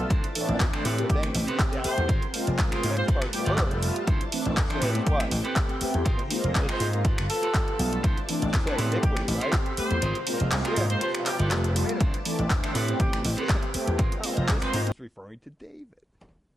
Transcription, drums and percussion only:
0.10 kick, closed hi-hat
0.24 closed hi-hat
0.35 open hi-hat
0.49 closed hi-hat
0.60 kick, clap, closed hi-hat
0.73 finger snap, closed hi-hat
0.85 open hi-hat
0.98 closed hi-hat
1.10 kick, closed hi-hat
1.23 finger snap, closed hi-hat
1.35 open hi-hat
1.48 closed hi-hat
1.59 kick, clap, closed hi-hat
1.73 closed hi-hat
1.84 open hi-hat
1.98 closed hi-hat
2.09 kick, closed hi-hat
2.22 closed hi-hat
2.34 open hi-hat
2.47 closed hi-hat
2.59 kick, clap, closed hi-hat
2.72 finger snap, closed hi-hat
2.83 open hi-hat
2.97 closed hi-hat
3.08 kick, closed hi-hat
3.22 finger snap, closed hi-hat
3.33 open hi-hat
3.46 closed hi-hat
3.58 kick, clap, closed hi-hat
3.71 closed hi-hat
3.82 open hi-hat
3.96 closed hi-hat
4.07 kick, closed hi-hat
4.21 closed hi-hat
4.32 open hi-hat
4.46 closed hi-hat
4.57 kick, clap, closed hi-hat
4.70 finger snap, closed hi-hat
4.82 open hi-hat
4.95 closed hi-hat
5.07 kick, closed hi-hat
5.20 finger snap, closed hi-hat
5.31 open hi-hat
5.45 closed hi-hat
5.56 kick, clap, closed hi-hat
5.69 closed hi-hat
5.81 open hi-hat
5.94 closed hi-hat
6.06 kick, closed hi-hat
6.19 closed hi-hat
6.30 open hi-hat
6.44 closed hi-hat
6.55 kick, clap, closed hi-hat
6.69 finger snap, closed hi-hat
6.80 open hi-hat
6.93 closed hi-hat
7.05 kick, closed hi-hat
7.18 finger snap, closed hi-hat
7.30 open hi-hat
7.43 closed hi-hat
7.54 kick, clap, closed hi-hat
7.68 closed hi-hat
7.79 open hi-hat
7.93 closed hi-hat
8.04 kick, closed hi-hat
8.17 closed hi-hat
8.29 open hi-hat
8.42 closed hi-hat
8.53 kick, clap, closed hi-hat
8.67 finger snap, closed hi-hat
8.78 open hi-hat
8.92 closed hi-hat
9.03 kick, closed hi-hat
9.17 finger snap, closed hi-hat
9.28 open hi-hat
9.41 closed hi-hat
9.53 kick, clap, closed hi-hat
9.66 closed hi-hat
9.77 open hi-hat
9.91 closed hi-hat
10.02 closed hi-hat
10.15 closed hi-hat
10.27 open hi-hat
10.40 closed hi-hat
10.52 clap, closed hi-hat
10.65 finger snap, closed hi-hat
10.76 open hi-hat
10.90 closed hi-hat
11.01 closed hi-hat
11.15 finger snap, closed hi-hat
11.26 clap, open hi-hat
11.39 closed hi-hat
11.51 clap, closed hi-hat
11.64 closed hi-hat
11.76 open hi-hat
11.89 closed hi-hat
12.00 kick, closed hi-hat
12.14 closed hi-hat
12.25 open hi-hat
12.39 closed hi-hat
12.50 kick, clap, closed hi-hat
12.64 finger snap, closed hi-hat
12.75 open hi-hat
12.88 closed hi-hat
13.00 kick, closed hi-hat
13.13 finger snap, closed hi-hat
13.25 open hi-hat
13.38 closed hi-hat
13.49 kick, clap, closed hi-hat
13.63 closed hi-hat
13.74 open hi-hat
13.87 closed hi-hat
13.99 kick, closed hi-hat
14.12 closed hi-hat
14.23 open hi-hat
14.37 closed hi-hat
14.48 kick, clap, closed hi-hat
14.62 finger snap, closed hi-hat
14.73 open hi-hat
14.87 closed hi-hat

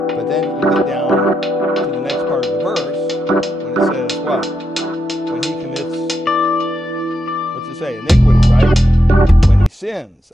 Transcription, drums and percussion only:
0.09 closed hi-hat
0.43 closed hi-hat
0.76 closed hi-hat
1.43 closed hi-hat
1.76 closed hi-hat
2.10 closed hi-hat
2.43 closed hi-hat
2.76 closed hi-hat
3.10 closed hi-hat
3.43 closed hi-hat
4.10 closed hi-hat
4.43 closed hi-hat
4.76 closed hi-hat
5.10 closed hi-hat
5.43 closed hi-hat
5.76 closed hi-hat
6.10 closed hi-hat
8.10 kick, closed hi-hat
8.43 closed hi-hat
8.76 closed hi-hat
9.43 kick, closed hi-hat

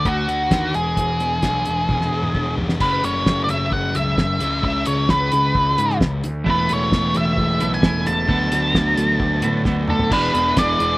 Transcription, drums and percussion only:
0.05 kick, closed hi-hat
0.29 closed hi-hat
0.51 kick, snare, closed hi-hat
0.74 closed hi-hat
0.97 kick, closed hi-hat
1.20 closed hi-hat
1.42 kick, snare, closed hi-hat
1.65 closed hi-hat
1.89 kick, high tom
2.01 snare
2.23 mid tom
2.35 kick
2.58 floor tom
2.69 snare
2.80 kick, crash
3.04 closed hi-hat
3.26 kick, snare
3.49 closed hi-hat
3.72 kick
3.95 closed hi-hat
4.18 kick, snare
4.40 closed hi-hat
4.63 kick
4.85 closed hi-hat
5.09 kick, snare
5.32 closed hi-hat
5.55 kick
5.78 closed hi-hat
5.90 snare
6.01 kick, snare
6.24 closed hi-hat
6.46 kick
6.69 closed hi-hat
6.92 kick, snare
7.14 closed hi-hat
7.37 kick
7.60 closed hi-hat
7.72 snare
7.83 kick, snare
8.06 closed hi-hat
8.29 kick
8.52 closed hi-hat
8.74 kick, snare
8.97 closed hi-hat
9.20 kick
9.42 closed hi-hat
9.65 kick, snare
9.88 mid tom
9.99 floor tom
10.11 kick, crash
10.35 closed hi-hat
10.57 kick, snare, closed hi-hat
10.80 closed hi-hat

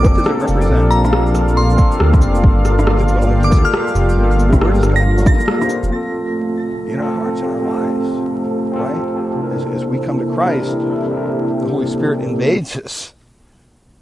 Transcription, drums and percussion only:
0.04 kick, cabasa
0.18 shaker
0.26 cross-stick
0.40 shaker
0.48 cabasa
0.62 shaker
0.92 cabasa
1.05 cross-stick, shaker
1.13 cross-stick
1.27 shaker
1.35 cross-stick, cabasa
1.49 shaker
1.70 shaker
1.78 kick, cabasa
1.92 shaker
2.00 cross-stick
2.14 kick, cross-stick, shaker
2.21 cabasa
2.35 shaker
2.44 kick
2.65 cross-stick, cabasa
2.79 cross-stick, shaker
2.87 cross-stick
3.00 shaker
3.08 cabasa
3.22 shaker
3.43 cabasa, shaker
3.52 kick, cabasa
3.65 shaker
3.74 cross-stick
3.87 shaker
3.96 cabasa
4.09 shaker
4.31 shaker
4.39 cabasa
4.53 kick, cross-stick, shaker
4.61 cross-stick
4.75 shaker
4.83 cross-stick, cabasa
4.96 shaker
5.18 cabasa, shaker
5.26 kick, cross-stick, cabasa
5.40 shaker
5.48 cross-stick
5.62 cross-stick, shaker
5.69 cabasa
5.83 shaker
6.27 shaker
6.49 shaker
6.70 shaker
6.92 shaker
7.14 shaker
7.36 shaker
7.57 shaker
8.01 shaker
8.22 shaker
8.44 shaker
8.66 shaker
8.87 shaker
9.09 shaker
9.31 shaker
9.74 shaker
9.96 shaker
10.18 shaker
10.40 shaker
10.61 shaker
10.83 shaker
11.04 shaker
11.26 shaker
11.48 shaker
11.70 shaker
11.91 shaker
12.13 shaker
12.35 shaker

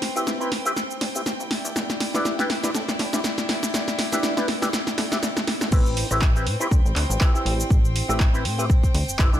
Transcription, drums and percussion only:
0.02 snare, open hi-hat
0.16 shaker
0.27 snare, shaker
0.41 shaker
0.52 snare, open hi-hat
0.66 shaker
0.76 snare, shaker
0.91 shaker
1.01 snare, open hi-hat
1.15 shaker
1.26 snare, shaker
1.40 shaker
1.51 snare, open hi-hat
1.65 shaker
1.76 snare, shaker
1.90 snare, shaker
2.00 snare, open hi-hat
2.14 snare, shaker
2.25 snare, shaker
2.39 snare, shaker
2.50 snare, open hi-hat
2.64 snare, shaker
2.75 snare, shaker
2.89 snare, shaker
2.99 snare, open hi-hat
3.13 snare, shaker
3.24 snare, shaker
3.38 snare, shaker
3.49 snare, open hi-hat
3.63 snare, shaker
3.74 snare, shaker
3.88 snare, shaker
3.99 snare, open hi-hat
4.12 snare, shaker
4.23 snare, shaker
4.37 snare, shaker
4.48 snare, open hi-hat
4.62 snare, shaker
4.73 snare, shaker
4.87 snare, shaker
4.98 snare, open hi-hat
5.12 snare, shaker
5.23 snare, shaker
5.37 snare, shaker
5.47 snare, open hi-hat
5.61 snare, shaker
5.72 kick, crash, shaker
5.86 shaker
5.97 open hi-hat
6.11 cross-stick, shaker
6.22 kick, clap, shaker
6.36 shaker
6.47 open hi-hat
6.61 shaker
6.71 kick, cross-stick, shaker
6.86 shaker
6.96 clap, open hi-hat
7.11 shaker
7.21 kick, clap, shaker
7.35 shaker
7.46 open hi-hat
7.60 shaker
7.70 kick, shaker
7.85 shaker
7.96 open hi-hat
8.10 cross-stick, shaker
8.20 kick, clap, shaker
8.35 shaker
8.45 open hi-hat
8.59 shaker
8.70 kick, cross-stick, shaker
8.84 kick, shaker
8.95 open hi-hat
9.09 shaker
9.19 kick, clap, shaker
9.34 shaker

